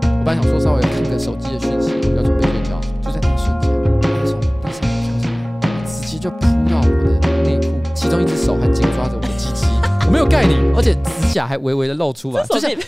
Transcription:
Already playing: harp C#4
0.02 upright bass A#1, harp A#3, kick, closed hi-hat, tabla na
0.25 snare, tabla na
0.41 vibraphone C#4 F4 G#4 C5, kick, closed hi-hat
0.65 kick, tabla na
0.81 vibraphone C#4 F4 G#4 D#5, harp C#4, snare, closed hi-hat, tabla na
1.05 closed hi-hat, tabla na
1.22 closed hi-hat
1.45 closed hi-hat, tabla na
1.61 harp A#3, vibraphone C#4 F4 G#4 C5, closed hi-hat, tabla na
1.85 snare, tabla na
2.02 upright bass F1, closed hi-hat
2.24 vibraphone C#4 F4 G#4 C5, kick, tabla na
2.42 harp G#3, snare, closed hi-hat, tabla na
2.65 closed hi-hat, tabla na
2.82 closed hi-hat
3.06 tabla na
3.22 harp F4, kick, closed hi-hat, tabla na
3.45 upright bass D#2, closed hi-hat, tabla na
3.61 vibraphone C#4 F4 G#4 C5, kick, closed hi-hat
3.85 upright bass G#1, kick, tabla na
4.01 vibraphone C#4 F4 G#4 C5, harp C#4, snare, closed hi-hat, tabla na
4.24 tabla na
4.42 kick, closed hi-hat
4.65 snare, tabla na
4.83 upright bass A#1, harp A#3, open hi-hat, tabla na
5.05 tabla na
5.23 snare, closed hi-hat
5.45 tabla na
5.62 harp G#3, snare, closed hi-hat, tabla na
5.86 tabla na
6.03 closed hi-hat
6.25 tabla na
6.42 upright bass D#2, harp A#3, kick, closed hi-hat, tabla na
6.65 snare, tabla na
6.81 vibraphone C#4 F4 G4 A#4, kick, closed hi-hat
7.05 kick, tabla na
7.21 vibraphone C#4 F4 G4 C#5, harp C#4, snare, closed hi-hat, tabla na
7.45 closed hi-hat, tabla na
7.62 closed hi-hat
7.85 closed hi-hat, tabla na
8.01 harp A#3, vibraphone C#4 F4 G4 A#4, closed hi-hat, tabla na
8.25 snare, tabla na
8.42 upright bass A#1, closed hi-hat
8.64 vibraphone C#4 F4 G4 A#4, kick, tabla na
8.82 harp G3, snare, closed hi-hat, tabla na
9.05 closed hi-hat, tabla na
9.22 closed hi-hat
9.45 tabla na
9.62 harp F4, kick, closed hi-hat, tabla na
9.85 upright bass G2, closed hi-hat, tabla na
10.01 vibraphone C#4 F4 G4 A#4, kick, closed hi-hat
10.25 upright bass C#2, kick, tabla na
10.41 vibraphone C#4 F4 G4 A#4, harp C#4, snare, closed hi-hat, tabla na
10.67 tabla na
10.82 kick, closed hi-hat
11.05 snare, tabla na
11.22 upright bass D#2, harp A#3, open hi-hat, tabla na

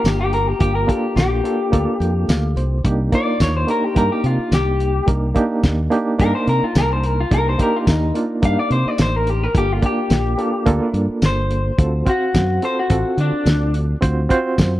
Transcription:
Already playing: reed electric piano A#3 D4 F4 G4
0.04 fingered electric bass G1, clean electric guitar G4, snare, closed hi-hat, tambourine
0.21 clean electric guitar G4
0.33 clean electric guitar A#4, closed hi-hat
0.48 clean electric guitar G4
0.59 fingered electric bass G1, reed electric piano A#3 D4 F4 G4, clean electric guitar G4, kick, closed hi-hat
0.75 clean electric guitar A#4
0.87 reed electric piano A#3 D4 F4 A4, clean electric guitar G4, kick, closed hi-hat
1.16 fingered electric bass A#1, clean electric guitar G4, snare, closed hi-hat, tambourine
1.44 reed electric piano A#3 D4 F4 A4, closed hi-hat
1.72 fingered electric bass D2, reed electric piano A#3 D4 F4 A4, kick, closed hi-hat
2.00 fingered electric bass F2, reed electric piano G5, closed hi-hat
2.29 fingered electric bass D2, reed electric piano F5, snare, closed hi-hat, tambourine
2.56 fingered electric bass C2, reed electric piano C5, closed hi-hat
2.84 fingered electric bass C2, reed electric piano A#3 D4 D#4 G4, kick, closed hi-hat
3.12 reed electric piano A#3 D4 D#4 F4, clean electric guitar D5, kick, closed hi-hat
3.40 fingered electric bass D#2, clean electric guitar C#5, kick, snare, closed hi-hat, tambourine
3.57 clean electric guitar C5
3.67 reed electric piano A#3 D4 D#4 G4, clean electric guitar A#4, closed hi-hat
3.84 clean electric guitar G4
3.95 fingered electric bass G2, reed electric piano A#3 D4 D#4 G4, clean electric guitar A#4, kick, closed hi-hat
4.12 clean electric guitar G4
4.24 fingered electric bass C3, clean electric guitar F4, closed hi-hat
4.38 muted fingered electric bass stroke
4.51 fingered electric bass C2, clean electric guitar G4, snare, closed hi-hat, tambourine
4.80 closed hi-hat
5.06 fingered electric bass C2, reed electric piano A#3 D4 D#4 A#4, kick, closed hi-hat
5.35 reed electric piano A#3 D4 D#4 G4, kick, closed hi-hat
5.63 fingered electric bass D#2, kick, snare, closed hi-hat, tambourine
5.90 reed electric piano A#3 D4 D#4 G4, closed hi-hat
6.18 fingered electric bass G2, reed electric piano A#3 D4 D#4 A#4, clean electric guitar A#4, kick, closed hi-hat
6.35 clean electric guitar C5
6.47 fingered electric bass C3, clean electric guitar A#4, closed hi-hat
6.62 clean electric guitar F4, muted fingered electric bass stroke
6.75 fingered electric bass C2, clean electric guitar A#4, snare, closed hi-hat, tambourine
6.93 clean electric guitar C5
7.04 clean electric guitar A#4, closed hi-hat
7.20 clean electric guitar F4
7.31 fingered electric bass C2, reed electric piano A#3 D4 D#4 G4, clean electric guitar A#4, kick, closed hi-hat
7.49 clean electric guitar C5
7.58 reed electric piano A#3 D4 D#4 G4, kick, closed hi-hat
7.62 clean electric guitar A#4
7.76 clean electric guitar F4
7.87 fingered electric bass D#2, clean electric guitar D#4, kick, snare, closed hi-hat, tambourine
8.14 reed electric piano A#3 D4 D#4 F4, closed hi-hat
8.42 fingered electric bass G2, reed electric piano A#3 D4 D#4 G4, clean electric guitar F5, kick, closed hi-hat
8.59 clean electric guitar D5
8.70 fingered electric bass C3, clean electric guitar C5, closed hi-hat
8.86 clean electric guitar D5, muted fingered electric bass stroke
8.98 fingered electric bass A1, clean electric guitar C5, snare, closed hi-hat, tambourine
9.16 clean electric guitar A#4
9.27 clean electric guitar G4, closed hi-hat
9.44 clean electric guitar A#4
9.54 fingered electric bass G1, reed electric piano A#3 D4 F4 A4, clean electric guitar G4, kick, closed hi-hat
9.72 clean electric guitar F4
9.82 reed electric piano A#3 D4 F4 G4, clean electric guitar G4, kick, closed hi-hat
10.10 fingered electric bass A#1, snare, closed hi-hat, tambourine
10.38 reed electric piano A#3 D4 F4 A4, closed hi-hat
10.66 fingered electric bass D2, reed electric piano A#3 D4 F4 A4, kick, closed hi-hat
10.93 fingered electric bass G2, closed hi-hat
11.08 muted fingered electric bass stroke
11.22 fingered electric bass G1, clean electric guitar C5, snare, closed hi-hat, tambourine
11.51 closed hi-hat
11.78 fingered electric bass D2, reed electric piano C4 F4 F#4 A4, kick, closed hi-hat
12.06 reed electric piano C4 F#4 C5 F5, clean electric guitar F#4, kick, closed hi-hat
12.35 fingered electric bass F#2, kick, snare, closed hi-hat, tambourine
12.62 reed electric piano C4 F4 F#4 A4, clean electric guitar C5, closed hi-hat
12.79 clean electric guitar F#4
12.90 fingered electric bass A1, reed electric piano C4 F4 F#4 A4, kick, closed hi-hat
13.17 fingered electric bass D3, clean electric guitar D4, closed hi-hat
13.32 muted fingered electric bass stroke
13.46 fingered electric bass D2, snare, closed hi-hat, tambourine
13.74 closed hi-hat
14.01 fingered electric bass D2, reed electric piano C4 F4 F#4 C5, kick, closed hi-hat
14.29 reed electric piano C4 F4 F#4 C5, kick, closed hi-hat
14.58 fingered electric bass F#2, kick, snare, closed hi-hat, tambourine

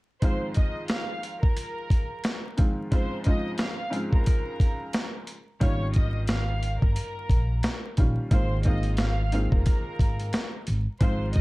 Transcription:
0.22 upright piano G#2 D#3 F3 G#3 C4 F4, violin section C5 C6, kick, closed hi-hat
0.54 violin section D#5 D#6, kick, closed hi-hat
0.88 violin section F5 F6, snare, closed hi-hat
1.23 closed hi-hat
1.42 violin section A#4 A#5, kick
1.57 closed hi-hat
1.90 kick, closed hi-hat
2.24 snare, closed hi-hat
2.57 upright piano G#2 D#3 F3 G#3 C4 F4, kick, closed hi-hat
2.91 upright piano G#2 C#3 F3 G#3 C4 F4, violin section C5 C6, kick, closed hi-hat
3.24 upright piano G#2 C#3 F3 G#3 C4 F4, violin section D#5 D#6, kick, closed hi-hat
3.58 violin section F5 F6, snare, closed hi-hat
3.90 upright piano G#2 C#3 F3 G#3 C4 F4, closed hi-hat
4.12 violin section A#4 A#5, kick
4.26 kick, closed hi-hat
4.60 kick, closed hi-hat
4.93 snare, closed hi-hat
5.27 closed hi-hat
5.60 upright bass G#1, upright piano D#3 G3 A#3 C#4 F4, violin section C#5 C#6, kick, closed hi-hat
5.94 violin section D#5 D#6, kick, closed hi-hat
6.27 violin section F5 F6, snare, closed hi-hat
6.63 closed hi-hat
6.81 upright bass G1, violin section A#4 A#5, kick
6.96 closed hi-hat
7.30 upright bass A#1, kick, closed hi-hat
7.63 snare, closed hi-hat
7.97 upright bass A#1, upright piano D#3 G3 A#3 C#4 F4, kick, closed hi-hat
8.31 upright bass G#1, upright piano D#3 G#3 A#3 C4 F4, violin section C5 C6, kick, closed hi-hat
8.63 upright piano D#3 G#3 A#3 C4 F4, violin section D#5 D#6, kick, closed hi-hat
8.83 closed hi-hat
8.97 violin section F5 F6, snare, closed hi-hat
9.32 upright piano D#3 G#3 A#3 C4 F4, closed hi-hat
9.52 upright bass F1, violin section A#4 A#5, kick
9.66 kick, closed hi-hat
9.99 upright bass G#1, kick, closed hi-hat
10.20 closed hi-hat
10.33 snare, closed hi-hat
10.67 upright bass G#1, closed hi-hat
11.00 upright bass G#1, upright piano G#2 D#3 F3 G#3 C4 F4, violin section C5 C6, kick, closed hi-hat
11.33 violin section D#5 D#6, kick, closed hi-hat

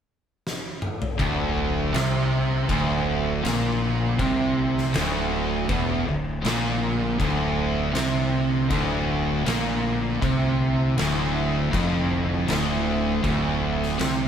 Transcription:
0.47 snare
0.82 mid tom
1.02 floor tom
1.18 fingered electric bass D1, distorted electric guitar D2, synth drone D3 A3 E4, kick, crash
1.94 fingered electric bass C2, distorted electric guitar C3, snare, crash
2.68 fingered electric bass D1, distorted electric guitar D2, kick, crash
3.44 fingered electric bass A#1, distorted electric guitar A#2, snare, crash
4.19 fingered electric bass C2, distorted electric guitar C3, kick, crash
4.78 snare
4.94 fingered electric bass D1, distorted electric guitar D2, snare, crash
5.68 fingered electric bass E1, distorted electric guitar E2, kick, crash
6.07 fingered electric bass D1, distorted electric guitar D2
6.44 fingered electric bass A#1, distorted electric guitar A#2, snare, crash
7.20 fingered electric bass D1, distorted electric guitar D2, kick, crash
7.94 fingered electric bass C2, distorted electric guitar C3, snare, crash
8.70 fingered electric bass D1, distorted electric guitar D2, kick, crash
9.46 fingered electric bass A#1, distorted electric guitar A#2, snare, crash
10.22 fingered electric bass C2, distorted electric guitar C3, kick, crash
10.97 fingered electric bass D1, distorted electric guitar D2, snare, crash
11.73 fingered electric bass F1, distorted electric guitar F2, kick, crash
12.48 fingered electric bass D1, distorted electric guitar D2, snare, crash
13.24 fingered electric bass D1, distorted electric guitar D2, kick, crash
13.83 snare
13.99 fingered electric bass C2, distorted electric guitar C3, snare, crash

